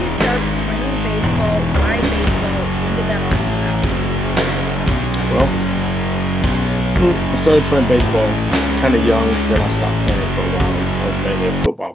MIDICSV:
0, 0, Header, 1, 5, 480
1, 0, Start_track
1, 0, Tempo, 1041667
1, 1045, Time_signature, 4, 2, 24, 8
1, 5373, End_track
2, 0, Start_track
2, 0, Title_t, "String machine"
2, 0, Program_c, 0, 50
2, 0, Note_on_c, 0, 61, 82
2, 0, Note_on_c, 0, 68, 72
2, 0, Note_on_c, 0, 75, 85
2, 63, Note_off_c, 0, 75, 0
2, 64, Note_off_c, 0, 61, 0
2, 82, Note_on_c, 0, 56, 85
2, 82, Note_on_c, 0, 63, 75
2, 551, Note_off_c, 0, 68, 0
2, 575, Note_on_c, 0, 49, 76
2, 1034, Note_off_c, 0, 56, 0
2, 1034, Note_off_c, 0, 63, 0
2, 1045, Note_off_c, 0, 49, 0
2, 1052, Note_on_c, 0, 68, 87
2, 1054, Note_on_c, 0, 54, 78
2, 1055, Note_on_c, 0, 61, 76
2, 3911, Note_off_c, 0, 68, 0
2, 3912, Note_off_c, 0, 54, 0
2, 3913, Note_off_c, 0, 61, 0
2, 3926, Note_on_c, 0, 49, 79
2, 3926, Note_on_c, 0, 63, 86
2, 3927, Note_on_c, 0, 56, 70
2, 4402, Note_off_c, 0, 49, 0
2, 4402, Note_off_c, 0, 56, 0
2, 4402, Note_off_c, 0, 63, 0
2, 4407, Note_on_c, 0, 61, 77
2, 4408, Note_on_c, 0, 68, 88
2, 4413, Note_on_c, 0, 54, 74
2, 5373, Note_off_c, 0, 54, 0
2, 5373, Note_off_c, 0, 61, 0
2, 5373, Note_off_c, 0, 68, 0
2, 5373, End_track
3, 0, Start_track
3, 0, Title_t, "Distorted electric guitar"
3, 0, Program_c, 1, 30
3, 0, Note_on_c, 1, 40, 92
3, 0, Note_on_c, 1, 47, 104
3, 0, Note_on_c, 1, 52, 103
3, 78, Note_off_c, 1, 40, 0
3, 79, Note_off_c, 1, 47, 0
3, 79, Note_off_c, 1, 52, 0
3, 84, Note_on_c, 1, 44, 92
3, 87, Note_on_c, 1, 51, 93
3, 90, Note_on_c, 1, 56, 99
3, 557, Note_off_c, 1, 44, 0
3, 558, Note_off_c, 1, 51, 0
3, 560, Note_off_c, 1, 56, 0
3, 564, Note_on_c, 1, 40, 95
3, 567, Note_on_c, 1, 47, 102
3, 569, Note_on_c, 1, 52, 100
3, 797, Note_off_c, 1, 40, 0
3, 799, Note_off_c, 1, 47, 0
3, 800, Note_off_c, 1, 52, 0
3, 802, Note_on_c, 1, 37, 99
3, 804, Note_on_c, 1, 44, 93
3, 806, Note_on_c, 1, 49, 100
3, 1036, Note_off_c, 1, 37, 0
3, 1037, Note_off_c, 1, 44, 0
3, 1038, Note_off_c, 1, 49, 0
3, 1044, Note_on_c, 1, 42, 87
3, 1044, Note_on_c, 1, 49, 99
3, 1049, Note_on_c, 1, 54, 110
3, 1517, Note_off_c, 1, 42, 0
3, 1517, Note_off_c, 1, 49, 0
3, 1520, Note_off_c, 1, 54, 0
3, 1523, Note_on_c, 1, 45, 89
3, 1525, Note_on_c, 1, 52, 92
3, 1527, Note_on_c, 1, 57, 102
3, 1757, Note_off_c, 1, 45, 0
3, 1758, Note_off_c, 1, 52, 0
3, 1759, Note_off_c, 1, 57, 0
3, 1767, Note_on_c, 1, 42, 99
3, 1768, Note_on_c, 1, 49, 92
3, 1770, Note_on_c, 1, 54, 93
3, 2239, Note_off_c, 1, 42, 0
3, 2239, Note_off_c, 1, 49, 0
3, 2240, Note_off_c, 1, 54, 0
3, 2245, Note_on_c, 1, 47, 86
3, 2247, Note_on_c, 1, 54, 91
3, 2250, Note_on_c, 1, 59, 87
3, 2478, Note_off_c, 1, 47, 0
3, 2479, Note_off_c, 1, 54, 0
3, 2480, Note_off_c, 1, 59, 0
3, 2487, Note_on_c, 1, 42, 92
3, 2489, Note_on_c, 1, 49, 103
3, 2492, Note_on_c, 1, 54, 110
3, 2959, Note_off_c, 1, 42, 0
3, 2960, Note_off_c, 1, 49, 0
3, 2961, Note_off_c, 1, 54, 0
3, 2965, Note_on_c, 1, 47, 99
3, 2968, Note_on_c, 1, 54, 106
3, 2971, Note_on_c, 1, 59, 108
3, 3198, Note_off_c, 1, 47, 0
3, 3199, Note_off_c, 1, 54, 0
3, 3201, Note_off_c, 1, 59, 0
3, 3207, Note_on_c, 1, 42, 93
3, 3208, Note_on_c, 1, 49, 88
3, 3209, Note_on_c, 1, 54, 96
3, 3679, Note_off_c, 1, 42, 0
3, 3680, Note_off_c, 1, 49, 0
3, 3681, Note_off_c, 1, 54, 0
3, 3684, Note_on_c, 1, 45, 95
3, 3687, Note_on_c, 1, 52, 93
3, 3689, Note_on_c, 1, 57, 103
3, 3918, Note_off_c, 1, 45, 0
3, 3919, Note_off_c, 1, 52, 0
3, 3920, Note_off_c, 1, 57, 0
3, 3922, Note_on_c, 1, 49, 85
3, 3924, Note_on_c, 1, 56, 89
3, 3926, Note_on_c, 1, 61, 95
3, 4397, Note_off_c, 1, 49, 0
3, 4398, Note_off_c, 1, 56, 0
3, 4399, Note_off_c, 1, 61, 0
3, 4403, Note_on_c, 1, 45, 96
3, 4406, Note_on_c, 1, 52, 99
3, 4406, Note_on_c, 1, 57, 101
3, 4638, Note_off_c, 1, 45, 0
3, 4639, Note_off_c, 1, 52, 0
3, 4640, Note_off_c, 1, 57, 0
3, 4645, Note_on_c, 1, 42, 90
3, 4647, Note_on_c, 1, 49, 92
3, 4648, Note_on_c, 1, 54, 112
3, 4877, Note_off_c, 1, 42, 0
3, 4880, Note_off_c, 1, 49, 0
3, 4880, Note_off_c, 1, 54, 0
3, 4882, Note_on_c, 1, 42, 96
3, 4885, Note_on_c, 1, 49, 94
3, 4887, Note_on_c, 1, 54, 109
3, 5358, Note_off_c, 1, 42, 0
3, 5359, Note_off_c, 1, 49, 0
3, 5361, Note_off_c, 1, 54, 0
3, 5373, End_track
4, 0, Start_track
4, 0, Title_t, "Fingered electric bass"
4, 0, Program_c, 2, 33
4, 0, Note_on_c, 2, 28, 95
4, 68, Note_off_c, 2, 28, 0
4, 89, Note_on_c, 2, 32, 87
4, 549, Note_off_c, 2, 32, 0
4, 566, Note_on_c, 2, 28, 91
4, 789, Note_off_c, 2, 28, 0
4, 805, Note_on_c, 2, 25, 93
4, 1028, Note_off_c, 2, 25, 0
4, 1047, Note_on_c, 2, 30, 93
4, 1507, Note_off_c, 2, 30, 0
4, 1528, Note_on_c, 2, 33, 91
4, 1750, Note_off_c, 2, 33, 0
4, 1765, Note_on_c, 2, 30, 95
4, 2227, Note_off_c, 2, 30, 0
4, 2248, Note_on_c, 2, 35, 94
4, 2470, Note_off_c, 2, 35, 0
4, 2488, Note_on_c, 2, 30, 98
4, 2948, Note_off_c, 2, 30, 0
4, 2968, Note_on_c, 2, 35, 92
4, 3190, Note_off_c, 2, 35, 0
4, 3207, Note_on_c, 2, 30, 90
4, 3668, Note_off_c, 2, 30, 0
4, 3688, Note_on_c, 2, 33, 91
4, 3910, Note_off_c, 2, 33, 0
4, 3923, Note_on_c, 2, 37, 92
4, 4386, Note_off_c, 2, 37, 0
4, 4406, Note_on_c, 2, 33, 94
4, 4630, Note_off_c, 2, 33, 0
4, 4645, Note_on_c, 2, 30, 89
4, 4869, Note_off_c, 2, 30, 0
4, 4884, Note_on_c, 2, 30, 93
4, 5348, Note_off_c, 2, 30, 0
4, 5373, End_track
5, 0, Start_track
5, 0, Title_t, "Drums"
5, 88, Note_on_c, 9, 46, 59
5, 95, Note_on_c, 9, 38, 113
5, 134, Note_off_c, 9, 46, 0
5, 141, Note_off_c, 9, 38, 0
5, 567, Note_on_c, 9, 48, 67
5, 613, Note_off_c, 9, 48, 0
5, 804, Note_on_c, 9, 45, 94
5, 850, Note_off_c, 9, 45, 0
5, 934, Note_on_c, 9, 38, 88
5, 980, Note_off_c, 9, 38, 0
5, 1047, Note_on_c, 9, 36, 108
5, 1049, Note_on_c, 9, 46, 58
5, 1049, Note_on_c, 9, 55, 83
5, 1093, Note_off_c, 9, 36, 0
5, 1095, Note_off_c, 9, 46, 0
5, 1095, Note_off_c, 9, 55, 0
5, 1527, Note_on_c, 9, 36, 105
5, 1530, Note_on_c, 9, 46, 56
5, 1574, Note_off_c, 9, 36, 0
5, 1576, Note_off_c, 9, 46, 0
5, 1767, Note_on_c, 9, 36, 104
5, 1813, Note_off_c, 9, 36, 0
5, 2007, Note_on_c, 9, 46, 59
5, 2014, Note_on_c, 9, 38, 114
5, 2053, Note_off_c, 9, 46, 0
5, 2060, Note_off_c, 9, 38, 0
5, 2247, Note_on_c, 9, 36, 99
5, 2293, Note_off_c, 9, 36, 0
5, 2380, Note_on_c, 9, 38, 30
5, 2426, Note_off_c, 9, 38, 0
5, 2488, Note_on_c, 9, 36, 111
5, 2492, Note_on_c, 9, 46, 66
5, 2534, Note_off_c, 9, 36, 0
5, 2538, Note_off_c, 9, 46, 0
5, 2967, Note_on_c, 9, 36, 110
5, 2969, Note_on_c, 9, 46, 60
5, 3013, Note_off_c, 9, 36, 0
5, 3015, Note_off_c, 9, 46, 0
5, 3207, Note_on_c, 9, 36, 100
5, 3253, Note_off_c, 9, 36, 0
5, 3450, Note_on_c, 9, 46, 65
5, 3496, Note_off_c, 9, 46, 0
5, 3687, Note_on_c, 9, 36, 102
5, 3733, Note_off_c, 9, 36, 0
5, 3925, Note_on_c, 9, 46, 64
5, 3932, Note_on_c, 9, 38, 116
5, 3971, Note_off_c, 9, 46, 0
5, 3978, Note_off_c, 9, 38, 0
5, 4292, Note_on_c, 9, 38, 30
5, 4338, Note_off_c, 9, 38, 0
5, 4406, Note_on_c, 9, 36, 112
5, 4408, Note_on_c, 9, 46, 61
5, 4452, Note_off_c, 9, 36, 0
5, 4454, Note_off_c, 9, 46, 0
5, 4646, Note_on_c, 9, 36, 104
5, 4692, Note_off_c, 9, 36, 0
5, 4885, Note_on_c, 9, 36, 107
5, 4887, Note_on_c, 9, 46, 55
5, 4931, Note_off_c, 9, 36, 0
5, 4933, Note_off_c, 9, 46, 0
5, 5373, End_track
0, 0, End_of_file